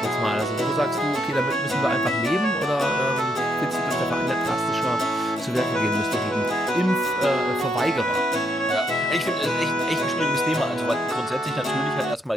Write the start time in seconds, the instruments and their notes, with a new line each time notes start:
0.03 steel-string acoustic guitar E2 B2 F#3 G#3 B3 E4, accordion G#4
0.39 steel-string acoustic guitar F#3 G#3 B3 E4, accordion F#4
0.58 steel-string acoustic guitar E2 B2 F#3 G#3 B3 E4, accordion E4
0.95 steel-string acoustic guitar F#3 G#3 B3 E4, accordion G#4
1.14 steel-string acoustic guitar A2 E3 B3 C#4 E4, accordion A4
1.32 accordion B4
1.50 steel-string acoustic guitar E3 B3 C#4 E4, accordion C#5
1.69 steel-string acoustic guitar A2 E3 B3 C#4 E4, accordion B4
1.88 accordion C#5
2.05 steel-string acoustic guitar E3 B3 C#4 E4, accordion E5
2.25 steel-string acoustic guitar D3 A3 D4 F#4, accordion D5
2.43 accordion C#5
2.61 steel-string acoustic guitar D3 A3 D4 F#4, accordion D5
2.80 steel-string acoustic guitar D3 A3 D4 F#4, accordion B4
3.16 steel-string acoustic guitar D3 A3 D4 F#4, accordion A4
3.35 steel-string acoustic guitar E2 B2 E3 G#3 B3 E4, accordion G#4
3.71 steel-string acoustic guitar E3 G#3 B3 E4, accordion G#4
3.90 steel-string acoustic guitar E2 B2 E3 G#3 B3 E4, accordion C#5
4.09 accordion B4
4.27 steel-string acoustic guitar E3 G#3 B3 E4, accordion G#4
4.45 steel-string acoustic guitar A2 E3 A3 C#4 E4, accordion A4
4.81 steel-string acoustic guitar E3 A3 C#4 E4
4.99 steel-string acoustic guitar A2 E3 A3 C#4 E4
5.36 steel-string acoustic guitar E3 A3 C#4 E4
5.55 steel-string acoustic guitar E2 B2 E3 G#3 B3 E4, accordion C#5
5.74 accordion B4
5.92 steel-string acoustic guitar E3 G#3 B3 E4
6.11 steel-string acoustic guitar E2 B2 E3 G#3 B3 E4, accordion C#5
6.30 accordion B4
6.47 steel-string acoustic guitar E3 G#3 B3 E4, accordion G#4
6.67 steel-string acoustic guitar B2 F#3 B3 D4 F#4, accordion B4
6.87 accordion B4
7.04 steel-string acoustic guitar F#3 B3 D4 F#4
7.21 steel-string acoustic guitar B2 F#3 B3 D4 F#4, accordion G#4
7.59 steel-string acoustic guitar F#3 B3 D4 F#4, accordion F#4
7.77 steel-string acoustic guitar A2 E3 B3 C#4 E4, accordion A4
7.97 accordion B4
8.14 steel-string acoustic guitar E3 B3 C#4 E4
8.32 steel-string acoustic guitar A2 E3 B3 C#4 E4, accordion C#5
8.46 accordion C#5
8.59 accordion C#5
8.69 steel-string acoustic guitar E3 B3 C#4 E4, accordion F#5
8.87 steel-string acoustic guitar E2 B2 E3 G#3 B3 E4, accordion E5
9.24 steel-string acoustic guitar E3 G#3 B3 E4, accordion C#5
9.42 steel-string acoustic guitar E2 B2 E3 G#3 B3 E4, accordion B4
9.79 steel-string acoustic guitar E3 G#3 B3 E4
9.98 steel-string acoustic guitar E2 B2 E3 G#3 B3 E4, accordion C#5
10.19 accordion B4
10.34 steel-string acoustic guitar E3 G#3 B3 E4
10.54 steel-string acoustic guitar E2 B2 E3 G#3 B3 E4, accordion C#5
10.70 accordion C#5
10.75 accordion B4
10.90 steel-string acoustic guitar E3 G#3 B3 E4, accordion G#4
11.08 steel-string acoustic guitar D3 A3 D4 F#4, accordion A4
11.29 accordion A4
11.45 steel-string acoustic guitar D3 A3 D4 F#4
11.64 steel-string acoustic guitar D3 A3 D4 F#4, accordion G#4
12.00 steel-string acoustic guitar D3 A3 D4 F#4, accordion F#4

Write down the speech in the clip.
jetzt mal? Also wo sagst du, okay, damit müssen wir einfach leben oder ähm, findest du, dass der Verein da drastischer zu Werke gehen müsste gegen Impfverweigerer? Äh, ja, ich finde echt, echt ein schwieriges Thema. Also, weil grundsätzlich natürlich hat erstmal